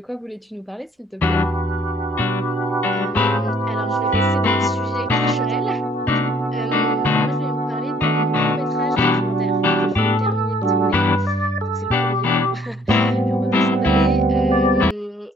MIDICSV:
0, 0, Header, 1, 4, 480
1, 0, Start_track
1, 0, Tempo, 647319
1, 907, Time_signature, 12, 3, 24, 8
1, 11054, End_track
2, 0, Start_track
2, 0, Title_t, "Tonewheel organ"
2, 0, Program_c, 0, 16
2, 900, Note_on_c, 0, 62, 47
2, 902, Note_on_c, 0, 71, 48
2, 904, Note_on_c, 0, 67, 48
2, 908, Note_on_c, 0, 66, 45
2, 2329, Note_off_c, 0, 62, 0
2, 2330, Note_off_c, 0, 71, 0
2, 2331, Note_off_c, 0, 67, 0
2, 2333, Note_off_c, 0, 66, 0
2, 2336, Note_on_c, 0, 65, 40
2, 2338, Note_on_c, 0, 68, 41
2, 2340, Note_on_c, 0, 61, 43
2, 2341, Note_on_c, 0, 72, 44
2, 2572, Note_on_c, 0, 64, 45
2, 2573, Note_on_c, 0, 60, 47
2, 2575, Note_on_c, 0, 67, 47
2, 2580, Note_on_c, 0, 71, 48
2, 2581, Note_off_c, 0, 65, 0
2, 2583, Note_off_c, 0, 61, 0
2, 2583, Note_off_c, 0, 68, 0
2, 2584, Note_off_c, 0, 72, 0
2, 3768, Note_off_c, 0, 60, 0
2, 3768, Note_off_c, 0, 64, 0
2, 3769, Note_off_c, 0, 67, 0
2, 3772, Note_off_c, 0, 71, 0
2, 3780, Note_on_c, 0, 66, 47
2, 3782, Note_on_c, 0, 62, 46
2, 3782, Note_on_c, 0, 69, 47
2, 3783, Note_on_c, 0, 59, 51
2, 6636, Note_off_c, 0, 66, 0
2, 6637, Note_off_c, 0, 62, 0
2, 6637, Note_off_c, 0, 69, 0
2, 6638, Note_off_c, 0, 59, 0
2, 6658, Note_on_c, 0, 55, 45
2, 6661, Note_on_c, 0, 62, 42
2, 6661, Note_on_c, 0, 66, 51
2, 7354, Note_off_c, 0, 55, 0
2, 7356, Note_off_c, 0, 62, 0
2, 7356, Note_off_c, 0, 66, 0
2, 7404, Note_on_c, 0, 69, 71
2, 7609, Note_on_c, 0, 68, 54
2, 7630, Note_off_c, 0, 69, 0
2, 7636, Note_off_c, 0, 68, 0
2, 7651, Note_on_c, 0, 69, 78
2, 7872, Note_on_c, 0, 55, 41
2, 7873, Note_off_c, 0, 69, 0
2, 7882, Note_on_c, 0, 66, 45
2, 7883, Note_on_c, 0, 62, 38
2, 7897, Note_on_c, 0, 69, 71
2, 8087, Note_off_c, 0, 55, 0
2, 8093, Note_off_c, 0, 62, 0
2, 8093, Note_off_c, 0, 66, 0
2, 8115, Note_on_c, 0, 71, 68
2, 8116, Note_off_c, 0, 69, 0
2, 8345, Note_off_c, 0, 71, 0
2, 8355, Note_on_c, 0, 74, 61
2, 8585, Note_off_c, 0, 74, 0
2, 8610, Note_on_c, 0, 69, 67
2, 8833, Note_off_c, 0, 69, 0
2, 8837, Note_on_c, 0, 67, 69
2, 9300, Note_off_c, 0, 67, 0
2, 9550, Note_on_c, 0, 55, 45
2, 9558, Note_on_c, 0, 60, 56
2, 9562, Note_on_c, 0, 59, 43
2, 10763, Note_on_c, 0, 74, 82
2, 11054, Note_off_c, 0, 55, 0
2, 11054, Note_off_c, 0, 59, 0
2, 11054, Note_off_c, 0, 60, 0
2, 11054, Note_off_c, 0, 74, 0
2, 11054, End_track
3, 0, Start_track
3, 0, Title_t, "Clean electric guitar"
3, 0, Program_c, 1, 27
3, 901, Note_on_c, 1, 52, 61
3, 907, Note_on_c, 1, 55, 59
3, 910, Note_on_c, 1, 62, 58
3, 912, Note_on_c, 1, 66, 59
3, 1048, Note_off_c, 1, 52, 0
3, 1051, Note_off_c, 1, 55, 0
3, 1052, Note_off_c, 1, 62, 0
3, 1053, Note_off_c, 1, 66, 0
3, 1613, Note_on_c, 1, 66, 38
3, 1621, Note_on_c, 1, 62, 38
3, 1633, Note_on_c, 1, 55, 35
3, 1764, Note_off_c, 1, 66, 0
3, 1768, Note_off_c, 1, 62, 0
3, 1774, Note_off_c, 1, 55, 0
3, 2100, Note_on_c, 1, 66, 40
3, 2107, Note_on_c, 1, 62, 40
3, 2114, Note_on_c, 1, 55, 33
3, 2247, Note_off_c, 1, 66, 0
3, 2251, Note_off_c, 1, 62, 0
3, 2254, Note_off_c, 1, 55, 0
3, 2337, Note_on_c, 1, 57, 53
3, 2343, Note_on_c, 1, 67, 61
3, 2346, Note_on_c, 1, 60, 59
3, 2350, Note_on_c, 1, 71, 70
3, 2486, Note_off_c, 1, 57, 0
3, 2489, Note_off_c, 1, 67, 0
3, 2490, Note_off_c, 1, 60, 0
3, 2493, Note_off_c, 1, 71, 0
3, 3059, Note_on_c, 1, 71, 41
3, 3073, Note_on_c, 1, 67, 34
3, 3076, Note_on_c, 1, 60, 33
3, 3207, Note_off_c, 1, 71, 0
3, 3214, Note_off_c, 1, 67, 0
3, 3216, Note_off_c, 1, 60, 0
3, 3293, Note_on_c, 1, 57, 46
3, 3304, Note_on_c, 1, 60, 53
3, 3308, Note_on_c, 1, 67, 54
3, 3317, Note_on_c, 1, 71, 52
3, 3444, Note_off_c, 1, 57, 0
3, 3450, Note_off_c, 1, 60, 0
3, 3452, Note_off_c, 1, 67, 0
3, 3456, Note_off_c, 1, 71, 0
3, 3782, Note_on_c, 1, 47, 57
3, 3785, Note_on_c, 1, 57, 61
3, 3791, Note_on_c, 1, 62, 70
3, 3795, Note_on_c, 1, 63, 69
3, 3929, Note_off_c, 1, 47, 0
3, 3930, Note_off_c, 1, 57, 0
3, 3933, Note_off_c, 1, 62, 0
3, 3935, Note_off_c, 1, 63, 0
3, 4502, Note_on_c, 1, 63, 44
3, 4510, Note_on_c, 1, 62, 44
3, 4518, Note_on_c, 1, 57, 37
3, 4649, Note_off_c, 1, 63, 0
3, 4653, Note_off_c, 1, 62, 0
3, 4657, Note_off_c, 1, 57, 0
3, 4980, Note_on_c, 1, 63, 43
3, 4989, Note_on_c, 1, 62, 41
3, 4997, Note_on_c, 1, 57, 37
3, 5128, Note_off_c, 1, 63, 0
3, 5133, Note_off_c, 1, 62, 0
3, 5136, Note_off_c, 1, 57, 0
3, 5227, Note_on_c, 1, 47, 61
3, 5232, Note_on_c, 1, 57, 69
3, 5232, Note_on_c, 1, 62, 65
3, 5236, Note_on_c, 1, 63, 64
3, 5372, Note_off_c, 1, 47, 0
3, 5374, Note_off_c, 1, 57, 0
3, 5374, Note_off_c, 1, 62, 0
3, 5376, Note_off_c, 1, 63, 0
3, 5939, Note_on_c, 1, 63, 41
3, 5954, Note_on_c, 1, 62, 36
3, 5960, Note_on_c, 1, 57, 32
3, 6088, Note_off_c, 1, 63, 0
3, 6095, Note_off_c, 1, 62, 0
3, 6098, Note_off_c, 1, 57, 0
3, 6183, Note_on_c, 1, 47, 50
3, 6187, Note_on_c, 1, 57, 47
3, 6194, Note_on_c, 1, 62, 50
3, 6198, Note_on_c, 1, 63, 55
3, 6330, Note_off_c, 1, 47, 0
3, 6332, Note_off_c, 1, 57, 0
3, 6335, Note_off_c, 1, 62, 0
3, 6337, Note_off_c, 1, 63, 0
3, 6649, Note_on_c, 1, 52, 71
3, 6658, Note_on_c, 1, 59, 81
3, 6660, Note_on_c, 1, 62, 79
3, 6665, Note_on_c, 1, 67, 75
3, 6803, Note_off_c, 1, 52, 0
3, 6807, Note_off_c, 1, 59, 0
3, 6809, Note_off_c, 1, 62, 0
3, 6811, Note_off_c, 1, 67, 0
3, 7147, Note_on_c, 1, 52, 58
3, 7150, Note_on_c, 1, 59, 58
3, 7156, Note_on_c, 1, 62, 62
3, 7162, Note_on_c, 1, 67, 66
3, 7292, Note_off_c, 1, 52, 0
3, 7294, Note_off_c, 1, 59, 0
3, 7296, Note_off_c, 1, 62, 0
3, 7300, Note_off_c, 1, 67, 0
3, 7381, Note_on_c, 1, 67, 49
3, 7391, Note_on_c, 1, 62, 39
3, 7401, Note_on_c, 1, 59, 38
3, 7529, Note_off_c, 1, 67, 0
3, 7534, Note_off_c, 1, 62, 0
3, 7539, Note_off_c, 1, 59, 0
3, 8103, Note_on_c, 1, 52, 62
3, 8112, Note_on_c, 1, 59, 63
3, 8116, Note_on_c, 1, 67, 65
3, 8117, Note_on_c, 1, 62, 71
3, 8250, Note_off_c, 1, 52, 0
3, 8255, Note_off_c, 1, 59, 0
3, 8257, Note_off_c, 1, 62, 0
3, 8257, Note_off_c, 1, 67, 0
3, 8833, Note_on_c, 1, 67, 42
3, 8844, Note_on_c, 1, 62, 45
3, 8850, Note_on_c, 1, 59, 37
3, 8976, Note_off_c, 1, 67, 0
3, 8981, Note_off_c, 1, 62, 0
3, 8984, Note_off_c, 1, 59, 0
3, 9077, Note_on_c, 1, 52, 58
3, 9081, Note_on_c, 1, 59, 55
3, 9091, Note_on_c, 1, 62, 52
3, 9092, Note_on_c, 1, 67, 54
3, 9217, Note_off_c, 1, 52, 0
3, 9220, Note_off_c, 1, 59, 0
3, 9225, Note_off_c, 1, 62, 0
3, 9225, Note_off_c, 1, 67, 0
3, 9559, Note_on_c, 1, 45, 74
3, 9568, Note_on_c, 1, 55, 81
3, 9569, Note_on_c, 1, 60, 77
3, 9570, Note_on_c, 1, 64, 88
3, 9699, Note_off_c, 1, 45, 0
3, 9703, Note_off_c, 1, 55, 0
3, 9704, Note_off_c, 1, 60, 0
3, 9704, Note_off_c, 1, 64, 0
3, 10029, Note_on_c, 1, 45, 60
3, 10035, Note_on_c, 1, 55, 63
3, 10039, Note_on_c, 1, 60, 61
3, 10048, Note_on_c, 1, 64, 62
3, 10174, Note_off_c, 1, 45, 0
3, 10177, Note_off_c, 1, 55, 0
3, 10179, Note_off_c, 1, 60, 0
3, 10183, Note_off_c, 1, 64, 0
3, 10268, Note_on_c, 1, 64, 55
3, 10278, Note_on_c, 1, 60, 50
3, 10287, Note_on_c, 1, 55, 43
3, 10413, Note_off_c, 1, 64, 0
3, 10419, Note_off_c, 1, 60, 0
3, 10423, Note_off_c, 1, 55, 0
3, 10978, Note_on_c, 1, 45, 68
3, 10988, Note_on_c, 1, 55, 65
3, 10988, Note_on_c, 1, 60, 67
3, 10993, Note_on_c, 1, 64, 79
3, 11054, Note_off_c, 1, 45, 0
3, 11054, Note_off_c, 1, 55, 0
3, 11054, Note_off_c, 1, 60, 0
3, 11054, Note_off_c, 1, 64, 0
3, 11054, End_track
4, 0, Start_track
4, 0, Title_t, "Fingered electric bass"
4, 0, Program_c, 2, 33
4, 903, Note_on_c, 2, 40, 57
4, 1603, Note_off_c, 2, 40, 0
4, 1625, Note_on_c, 2, 47, 66
4, 2324, Note_off_c, 2, 47, 0
4, 2343, Note_on_c, 2, 45, 57
4, 3044, Note_off_c, 2, 45, 0
4, 3064, Note_on_c, 2, 43, 67
4, 3764, Note_off_c, 2, 43, 0
4, 3780, Note_on_c, 2, 47, 57
4, 4482, Note_off_c, 2, 47, 0
4, 4504, Note_on_c, 2, 48, 68
4, 5205, Note_off_c, 2, 48, 0
4, 5226, Note_on_c, 2, 50, 60
4, 5926, Note_off_c, 2, 50, 0
4, 5944, Note_on_c, 2, 51, 64
4, 6645, Note_off_c, 2, 51, 0
4, 6660, Note_on_c, 2, 47, 71
4, 7363, Note_off_c, 2, 47, 0
4, 7384, Note_on_c, 2, 45, 76
4, 8085, Note_off_c, 2, 45, 0
4, 8108, Note_on_c, 2, 43, 73
4, 8807, Note_off_c, 2, 43, 0
4, 8827, Note_on_c, 2, 47, 79
4, 9527, Note_off_c, 2, 47, 0
4, 9554, Note_on_c, 2, 45, 70
4, 10251, Note_off_c, 2, 45, 0
4, 10272, Note_on_c, 2, 38, 77
4, 10970, Note_off_c, 2, 38, 0
4, 10994, Note_on_c, 2, 40, 69
4, 11054, Note_off_c, 2, 40, 0
4, 11054, End_track
0, 0, End_of_file